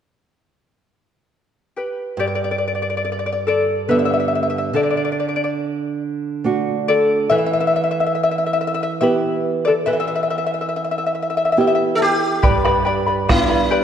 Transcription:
1.77 2.16 G4 soft
1.77 2.20 B4 soft
2.17 4.70 G2 medium
2.17 2.26 G4 medium
2.17 2.26 D5 medium
2.27 2.34 D5 soft
2.35 2.42 D5 medium
2.44 2.50 D5 soft
2.51 2.57 D5 medium
2.58 2.65 D5 soft
2.68 2.73 D5 soft
2.75 2.81 D5 soft
2.82 2.88 D5 soft
2.90 2.96 D5 soft
2.97 3.03 D5 soft
3.05 3.11 D5 soft
3.12 3.18 D5 soft
3.19 3.25 D5 soft
3.26 3.31 D5 soft
3.33 3.40 D5 soft
3.47 3.86 A4 soft
3.47 3.91 D5 medium
3.88 4.71 D3 soft
3.88 4.72 G3 soft
3.88 4.72 B3 soft
3.88 3.96 B4 medium
3.88 3.97 E5 medium
3.99 4.04 E5 medium
4.05 4.12 E5 medium
4.14 4.19 E5 soft
4.20 4.26 E5 medium
4.28 4.34 E5 soft
4.35 4.42 E5 soft
4.43 4.49 E5 soft
4.50 4.57 E5 medium
4.58 4.65 E5 medium
4.73 7.26 D3 medium
4.73 4.82 A4 medium
4.73 4.82 D5 medium
4.83 4.89 D5 soft
4.91 4.96 D5 soft
4.97 5.03 D5 soft
5.05 5.11 D5 soft
5.12 5.18 D5 soft
5.20 5.27 D5 soft
5.29 5.35 D5 soft
5.36 5.43 D5 medium
5.44 5.50 D5 soft
6.44 7.28 A3 soft
6.44 7.28 D4 soft
6.44 7.29 F#4 soft
6.88 7.29 A4 medium
6.88 7.32 D5 medium
7.30 9.83 E3 medium
7.30 7.38 B4 medium
7.30 7.37 E5 medium
7.38 7.45 E5 medium
7.46 7.52 E5 medium
7.53 7.59 E5 medium
7.61 7.66 E5 medium
7.67 7.75 E5 medium
7.76 7.82 E5 medium
7.84 7.90 E5 medium
7.91 7.99 E5 medium
8.00 8.05 E5 medium
8.06 8.14 E5 medium
8.15 8.22 E5 soft
8.23 8.30 E5 medium
8.31 8.37 E5 soft
8.38 8.45 E5 medium
8.46 8.52 E5 medium
8.53 8.60 E5 medium
8.61 8.66 E5 medium
8.67 8.73 E5 medium
8.74 8.82 E5 medium
8.83 8.91 E5 medium
9.01 9.85 B3 soft
9.01 9.85 E4 soft
9.01 9.85 G4 soft
9.01 9.63 B4 medium
9.01 9.67 E5 medium
9.65 9.73 A4 medium
9.65 9.71 D5 medium
9.86 12.39 E3 medium
9.86 9.95 B4 medium
9.86 9.92 E5 medium
9.93 9.99 E5 medium
10.00 10.06 E5 medium
10.08 10.14 E5 medium
10.15 10.22 E5 medium
10.23 10.29 E5 medium
10.30 10.37 E5 medium
10.38 10.45 E5 soft
10.47 10.53 E5 medium
10.54 10.60 E5 soft
10.61 10.68 E5 medium
10.69 10.75 E5 soft
10.76 10.83 E5 medium
10.84 10.90 E5 soft
10.91 10.97 E5 medium
10.98 11.05 E5 soft
11.06 11.14 E5 medium
11.15 11.21 E5 soft
11.22 11.29 E5 soft
11.30 11.36 E5 soft
11.37 11.44 E5 medium
11.45 11.51 E5 medium
11.52 11.59 E5 medium
11.57 12.40 B3 soft
11.57 12.41 E4 soft
11.57 12.41 G4 soft
11.57 11.66 E5 medium
11.67 11.74 E5 medium
11.75 11.83 E5 medium
11.95 12.02 A4 medium
12.02 13.33 G4 medium
12.43 13.26 G2 medium
12.43 12.64 G4 medium
12.43 12.64 B4 medium
12.43 12.64 D5 medium
12.43 12.64 G5 medium
12.43 12.63 B5 medium
12.43 bombo low medium
12.65 12.87 G4 medium
12.65 12.84 B4 medium
12.65 12.85 D5 medium
12.65 12.84 G5 medium
12.65 12.85 B5 medium
12.65 bombo rim medium
12.85 13.07 B4 medium
12.85 13.06 D5 medium
12.85 13.07 G5 medium
12.85 13.05 B5 medium
13.06 13.27 B4 soft
13.06 13.28 D5 soft
13.06 13.28 B5 soft
13.29 13.83 G3 soft
13.29 13.83 B3 soft
13.29 13.83 D4 soft
13.29 13.83 E4 medium
13.29 13.50 B4 medium
13.29 13.49 D5 medium
13.29 13.50 G5 medium
13.29 13.48 B5 medium
13.29 bombo rim medium
13.29 bombo low medium
13.49 13.70 B4 soft
13.49 13.70 D5 soft
13.49 13.70 B5 soft
13.70 13.83 G4 medium
13.70 13.83 B4 medium
13.70 13.83 D5 medium
13.70 13.83 G5 medium
13.70 13.83 B5 medium

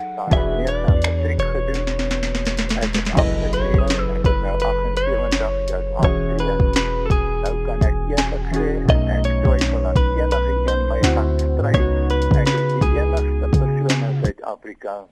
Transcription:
0.00 0.25 F#3 medium
0.00 0.27 D#4 medium
0.00 0.29 G#4 medium
0.00 0.30 A4 medium
0.00 0.33 F#5 loud
0.00 0.56 F#5 medium
0.27 3.11 E3 medium
0.27 3.12 D4 medium
0.27 3.06 G#5 medium
0.31 0.86 E1 loud
0.31 3.13 F#4 medium
0.31 3.15 G#4 medium
0.31 0.65 E5 loud
0.31 kick loud
0.31 closed hi-hat medium
0.37 3.16 B4 medium
0.67 1.19 D5 medium
0.67 closed hi-hat medium
0.88 1.37 E2 loud
0.88 kick loud
1.02 finger snap loud
1.02 closed hi-hat medium
1.19 1.39 C#5 medium
1.38 3.13 E1 loud
1.38 2.78 C#5 medium
1.38 closed hi-hat medium
1.74 snare medium
1.74 closed hi-hat medium
1.87 snare medium
1.99 snare medium
2.11 snare medium
2.11 closed hi-hat medium
2.23 snare medium
2.35 snare medium
2.46 snare medium
2.46 closed hi-hat medium
2.58 snare medium
2.58 closed hi-hat medium
2.69 snare loud
2.69 closed hi-hat medium
2.81 snare medium
2.81 closed hi-hat soft
2.93 snare loud
2.93 closed hi-hat soft
3.05 snare medium
3.05 closed hi-hat soft
3.13 3.71 F#1 loud
3.13 5.97 F#3 medium
3.13 5.98 E4 medium
3.13 kick loud
3.13 closed hi-hat medium
3.13 crash loud
3.13 impact medium
3.18 5.99 G#4 medium
3.18 6.01 A4 medium
3.18 3.54 D#5 loud
3.23 6.02 B4 medium
3.53 4.04 C#5 loud
3.53 6.28 B5 medium
3.53 closed hi-hat medium
3.74 4.23 F#1 loud
3.74 kick loud
3.78 6.48 D#6 medium
3.88 snare loud
3.88 closed hi-hat medium
3.99 6.68 E6 medium
4.04 4.21 B4 loud
4.24 5.99 F#1 loud
4.24 4.60 B4 medium
4.24 kick medium
4.24 closed hi-hat medium
4.60 4.94 B4 loud
4.60 closed hi-hat medium
4.97 6.03 C#5 loud
4.97 closed hi-hat medium
5.32 snare loud
5.32 closed hi-hat medium
5.68 closed hi-hat medium
5.99 6.57 E1 loud
5.99 8.47 E3 medium
5.99 8.49 C#4 medium
5.99 kick loud
5.99 closed hi-hat medium
6.04 8.50 F#4 medium
6.04 6.40 C#5 loud
6.04 8.78 E5 medium
6.09 8.52 G#4 medium
6.39 6.75 B4 medium
6.39 closed hi-hat medium
6.60 7.08 E1 loud
6.60 kick loud
6.73 7.06 B4 medium
6.73 snare loud
6.73 closed hi-hat medium
7.06 7.11 A4 medium
7.10 7.79 E1 loud
7.10 8.50 G#4 medium
7.10 kick medium
7.10 closed hi-hat medium
7.46 closed hi-hat medium
7.81 8.85 E1 loud
7.81 kick medium
7.81 closed hi-hat medium
8.17 9.21 G#5 medium
8.17 snare loud
8.17 closed hi-hat medium
8.51 8.88 E3 medium
8.51 8.89 C#4 medium
8.51 8.89 F#4 medium
8.51 closed hi-hat medium
8.56 8.90 G#4 medium
8.85 9.43 B1 loud
8.85 10.97 B2 medium
8.85 10.99 A3 medium
8.85 kick loud
8.85 closed hi-hat medium
8.90 11.00 C#4 medium
8.90 9.25 D#5 loud
8.94 11.02 D#4 medium
9.24 9.96 C#5 loud
9.24 closed hi-hat medium
9.45 9.94 B1 medium
9.45 kick loud
9.59 snare loud
9.59 closed hi-hat medium
9.96 10.99 B1 loud
9.96 10.31 B4 medium
9.96 kick medium
9.96 closed hi-hat medium
10.31 10.65 B4 loud
10.31 closed hi-hat medium
10.68 11.74 C5 loud
10.68 closed hi-hat medium
11.01 11.61 D2 loud
11.01 11.73 D3 medium
11.01 11.74 C4 medium
11.01 11.75 E4 medium
11.01 12.06 F#5 medium
11.01 snare loud
11.01 closed hi-hat medium
11.06 11.76 F#4 medium
11.39 closed hi-hat medium
11.59 11.73 A2 loud
11.70 12.28 C#2 loud
11.70 14.31 C#3 medium
11.70 14.31 B3 medium
11.70 kick loud
11.70 closed hi-hat medium
11.75 14.31 D#4 medium
11.75 12.10 C#5 loud
11.80 14.31 F#4 medium
12.10 12.44 B4 medium
12.10 closed hi-hat medium
12.22 closed hi-hat medium
12.31 12.80 C#3 loud
12.31 kick loud
12.31 closed hi-hat medium
12.46 12.83 B4 medium
12.46 snare loud
12.46 closed hi-hat soft
12.58 closed hi-hat soft
12.70 closed hi-hat soft
12.81 13.50 C#2 loud
12.81 14.21 G#4 medium
12.81 kick medium
12.81 closed hi-hat medium
13.17 closed hi-hat medium
13.53 14.21 C#3 loud
13.53 kick medium
13.53 closed hi-hat medium
13.89 snare loud
13.89 closed hi-hat medium
14.24 14.31 C#2 loud
14.24 kick loud
14.24 closed hi-hat medium

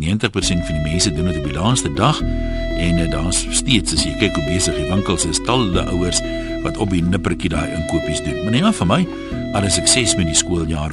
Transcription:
0.41 2.17 F#1 medium
0.41 0.72 C#4 medium
0.41 1.15 E5 medium
0.93 1.09 F#4 medium
1.18 1.49 F#4 medium
1.18 1.45 D#5 medium
1.44 1.72 C#5 medium
1.70 1.85 C#4 medium
1.70 1.97 B4 medium
1.95 2.10 E4 medium
1.95 2.22 C#5 medium
2.20 3.94 E1 medium
2.20 2.51 B3 medium
2.20 3.72 E5 medium
2.71 2.86 E4 medium
2.96 3.27 E4 medium
3.47 3.62 B3 medium
3.72 3.87 D#4 medium
3.97 5.70 F#1 medium
3.97 4.27 C#4 medium
3.97 4.74 E5 medium
4.47 4.62 F#4 medium
4.72 5.02 F#4 medium
4.72 4.99 D#5 medium
4.97 5.24 C#5 medium
5.23 5.38 C#4 medium
5.23 5.48 B4 medium
5.48 5.63 E4 medium
5.48 5.74 C#5 medium
5.73 7.49 E1 medium
5.73 6.04 B3 medium
5.73 7.27 E5 medium
6.24 6.40 E4 medium
6.50 6.81 E4 medium
7.01 7.17 B3 medium
7.27 7.42 D#4 medium
7.53 9.28 F#1 medium
7.53 7.84 C#4 medium
7.53 8.31 E5 medium
8.03 8.19 F#4 medium
8.30 8.60 F#4 medium
8.30 8.57 D#5 medium
8.55 8.80 C#5 medium
8.80 8.96 C#4 medium
8.80 9.04 B4 medium
9.06 9.21 E4 medium
9.06 9.33 C#5 medium
9.31 10.76 E1 medium
9.31 9.62 B3 medium
9.31 10.76 E5 medium
9.82 9.97 E4 medium
10.07 10.37 E4 medium
10.57 10.72 B3 medium

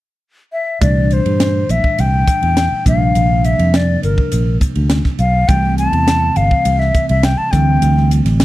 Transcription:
0.53 0.79 E5 medium
0.81 1.19 C2 medium
0.81 2.82 A#2 soft
0.81 2.82 E3 soft
0.81 2.82 G3 soft
0.81 2.82 A3 soft
0.81 2.82 D4 medium
0.81 1.14 D5 medium
0.81 kick medium
0.81 hi-hat pedal medium
0.81 ride medium
1.11 1.72 C5 medium
1.11 hi-hat pedal medium
1.11 ride soft
1.25 1.62 G2 medium
1.25 ride medium
1.40 snare medium
1.40 hi-hat pedal medium
1.40 ride medium
1.69 1.81 A#1 medium
1.69 2.02 E5 medium
1.69 hi-hat pedal medium
1.69 ride medium
1.84 kick medium
1.98 2.23 C2 medium
1.98 2.87 G5 medium
1.98 hi-hat pedal medium
1.98 ride medium
2.27 kick medium
2.27 hi-hat pedal medium
2.27 ride soft
2.43 2.67 E2 medium
2.43 ride medium
2.57 snare medium
2.57 hi-hat pedal medium
2.57 ride medium
2.72 muted fingered electric bass stroke soft
2.85 3.11 A#1 medium
2.85 5.15 C3 medium
2.85 5.15 F3 soft
2.85 5.16 G3 soft
2.85 5.16 A#3 soft
2.85 5.16 D4 medium
2.85 3.47 F5 medium
2.85 kick medium
2.85 hi-hat pedal medium
2.85 ride soft
3.15 3.52 A#1 medium
3.15 hi-hat pedal medium
3.15 ride medium
3.44 3.77 E5 medium
3.44 hi-hat pedal medium
3.44 ride soft
3.59 3.96 F2 medium
3.59 ride soft
3.74 4.03 D5 medium
3.74 snare medium
3.74 hi-hat pedal medium
3.74 ride medium
4.03 4.16 G1 medium
4.03 4.58 A#4 medium
4.03 hi-hat pedal medium
4.03 ride soft
4.18 muted fingered electric bass stroke soft
4.18 kick medium
4.32 4.57 A#1 medium
4.32 hi-hat pedal medium
4.32 ride medium
4.61 kick medium
4.61 hi-hat pedal medium
4.61 ride soft
4.75 5.01 D2 medium
4.75 ride soft
4.90 snare medium
4.90 hi-hat pedal medium
4.90 ride medium
5.04 kick medium
5.04 snare soft
5.19 5.44 B1 medium
5.19 5.50 F5 medium
5.19 hi-hat pedal medium
5.19 ride soft
5.48 5.86 C2 medium
5.48 7.49 C3 soft
5.48 7.49 E3 soft
5.48 7.49 G3 soft
5.48 7.49 A3 soft
5.48 7.50 C4 medium
5.48 5.78 G5 medium
5.48 kick medium
5.48 hi-hat pedal medium
5.48 ride medium
5.78 6.38 A5 medium
5.78 hi-hat pedal medium
5.78 ride soft
5.92 6.29 E2 medium
5.92 ride soft
6.08 snare medium
6.08 hi-hat pedal medium
6.08 ride medium
6.36 6.49 G1 medium
6.36 6.81 F5 medium
6.36 hi-hat pedal medium
6.36 ride soft
6.51 muted fingered electric bass stroke soft
6.51 kick medium
6.65 6.90 C2 medium
6.65 hi-hat pedal medium
6.65 ride medium
6.79 7.09 E5 medium
6.79 snare soft
6.95 kick medium
6.95 hi-hat pedal medium
6.95 ride soft
7.09 7.34 C2 medium
7.09 7.26 E5 medium
7.09 ride medium
7.23 7.39 G5 medium
7.23 snare medium
7.23 hi-hat pedal medium
7.23 ride medium
7.38 7.53 A5 medium
7.51 7.77 D2 medium
7.51 8.44 D3 medium
7.51 8.44 E3 soft
7.51 8.44 G3 soft
7.51 8.44 A3 soft
7.51 8.44 C4 medium
7.51 8.10 G5 medium
7.51 kick medium
7.51 snare soft
7.51 hi-hat pedal medium
7.51 ride soft
7.82 8.19 D2 medium
7.82 hi-hat pedal medium
7.82 ride medium
7.97 snare soft
8.11 hi-hat pedal medium
8.11 ride medium
8.25 8.44 A1 medium
8.25 snare soft
8.25 ride medium
8.40 snare medium
8.40 hi-hat pedal medium
8.40 ride medium

